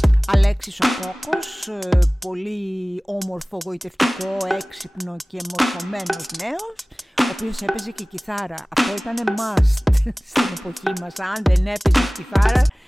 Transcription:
0.04 kick loud
0.04 closed hi-hat medium
0.24 closed hi-hat medium
0.34 kick loud
0.43 closed hi-hat medium
0.63 closed hi-hat medium
0.83 snare loud
0.83 clap medium
0.83 closed hi-hat medium
1.03 closed hi-hat medium
1.23 closed hi-hat medium
1.33 cross-stick medium
1.43 closed hi-hat medium
1.63 closed hi-hat medium
1.82 closed hi-hat medium
1.92 kick loud
2.02 closed hi-hat medium
2.22 closed hi-hat medium
3.22 closed hi-hat medium
3.41 closed hi-hat medium
3.61 closed hi-hat medium
3.81 closed hi-hat medium
4.01 snare loud
4.01 clap medium
4.01 closed hi-hat medium
4.21 closed hi-hat medium
4.41 closed hi-hat medium
4.51 cross-stick medium
4.61 closed hi-hat medium
4.80 closed hi-hat medium
5.00 closed hi-hat medium
5.20 closed hi-hat medium
5.40 closed hi-hat medium
5.45 closed hi-hat medium
5.50 closed hi-hat soft
5.55 closed hi-hat soft
5.60 snare loud
5.60 clap medium
5.60 closed hi-hat medium
5.80 closed hi-hat medium
6.00 closed hi-hat medium
6.06 cross-stick medium
6.06 closed hi-hat medium
6.13 closed hi-hat medium
6.20 closed hi-hat soft
6.20 open hi-hat medium
6.25 closed hi-hat medium
6.29 closed hi-hat medium
6.34 closed hi-hat medium
6.39 closed hi-hat medium
6.59 closed hi-hat medium
6.79 closed hi-hat medium
6.99 closed hi-hat medium
7.19 snare loud
7.19 clap medium
7.19 closed hi-hat medium
7.39 closed hi-hat medium
7.59 closed hi-hat medium
7.69 cross-stick medium
7.79 closed hi-hat medium
7.98 closed hi-hat medium
8.18 closed hi-hat medium
8.38 closed hi-hat medium
8.58 closed hi-hat medium
8.78 snare loud
8.78 clap medium
8.78 closed hi-hat medium
8.98 closed hi-hat medium
9.18 closed hi-hat medium
9.28 cross-stick medium
9.38 open hi-hat medium
9.57 kick loud
9.57 closed hi-hat medium
9.77 closed hi-hat medium
9.87 kick loud
9.97 closed hi-hat medium
10.17 closed hi-hat medium
10.37 snare loud
10.37 clap medium
10.37 closed hi-hat medium
10.57 closed hi-hat medium
10.77 closed hi-hat medium
10.87 cross-stick medium
10.97 closed hi-hat medium
11.16 closed hi-hat medium
11.36 closed hi-hat medium
11.46 kick medium
11.56 closed hi-hat medium
11.76 closed hi-hat medium
11.81 closed hi-hat medium
11.86 kick loud
11.86 closed hi-hat soft
11.91 closed hi-hat soft
11.96 snare loud
11.96 clap medium
11.96 closed hi-hat medium
12.16 closed hi-hat medium
12.35 kick loud
12.35 closed hi-hat soft
12.42 cross-stick medium
12.42 closed hi-hat medium
12.49 closed hi-hat medium
12.55 kick medium
12.55 closed hi-hat soft
12.55 open hi-hat medium
12.60 closed hi-hat medium
12.65 closed hi-hat medium

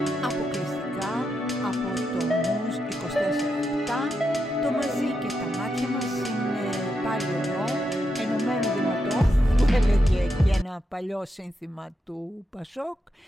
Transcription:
0.00 1.57 B3 medium
0.00 1.57 A4 medium
0.00 1.57 D5 medium
0.06 closed hi-hat soft
0.30 closed hi-hat soft
0.54 closed hi-hat soft
1.02 closed hi-hat soft
1.49 closed hi-hat medium
1.58 3.47 D4 medium
1.58 3.47 G#4 medium
1.58 3.47 E5 medium
1.73 closed hi-hat soft
1.97 closed hi-hat soft
2.21 closed hi-hat soft
2.30 2.56 E5 medium
2.44 closed hi-hat soft
2.92 closed hi-hat soft
3.16 3.41 D5 medium
3.39 closed hi-hat soft
3.49 5.38 B3 medium
3.49 5.38 G4 medium
3.49 5.38 F#5 medium
3.63 closed hi-hat soft
3.87 closed hi-hat soft
4.11 closed hi-hat soft
4.21 4.88 E5 medium
4.35 closed hi-hat soft
4.82 closed hi-hat soft
5.30 closed hi-hat soft
5.40 7.28 D4 medium
5.40 7.28 F#4 medium
5.40 7.28 C#5 medium
5.40 7.28 E5 medium
5.54 closed hi-hat soft
5.78 closed hi-hat soft
6.01 closed hi-hat soft
6.25 closed hi-hat soft
6.73 closed hi-hat medium
7.20 closed hi-hat medium
7.30 9.19 B3 medium
7.30 9.19 A4 medium
7.30 9.19 D5 medium
7.44 closed hi-hat soft
7.68 closed hi-hat soft
7.92 closed hi-hat soft
8.15 closed hi-hat medium
8.26 swell medium
8.39 closed hi-hat soft
8.63 closed hi-hat medium
9.11 closed hi-hat medium
9.20 10.15 E1 loud
9.20 10.62 G#3 medium
9.20 10.62 E4 medium
9.20 10.62 D5 loud
9.20 kick loud
9.20 impact medium
9.59 closed hi-hat medium
9.68 snare loud
9.83 closed hi-hat soft
10.07 kick medium
10.07 closed hi-hat medium
10.30 closed hi-hat soft
10.40 kick loud
10.54 closed hi-hat medium

